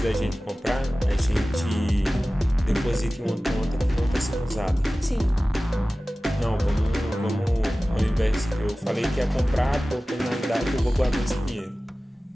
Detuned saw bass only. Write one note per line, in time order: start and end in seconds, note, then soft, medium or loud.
0.00 0.30 F#1 loud
0.67 1.00 E1 medium
1.01 1.52 B1 loud
1.54 2.05 E2 loud
2.06 2.40 F#1 loud
2.76 3.09 F#1 medium
3.46 3.79 E1 medium
3.81 4.32 B1 loud
4.33 5.19 E1 medium
5.55 5.89 A1 loud
6.25 6.58 G1 loud
6.60 7.11 D2 loud
7.12 7.63 G2 medium
7.64 7.98 A1 loud
7.99 8.33 G1 loud
8.34 8.68 A1 loud
9.04 9.37 G1 medium
10.61 10.77 G1 medium
10.78 11.12 E1 loud
11.13 11.47 F#1 loud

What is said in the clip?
da gente comprar, a gente deposita em uma conta que não está sendo usada. Sim. Não, vamos, vamos, ao invés, eu falei que ia comprar por penalidade, eu vou guardar esse dinheiro.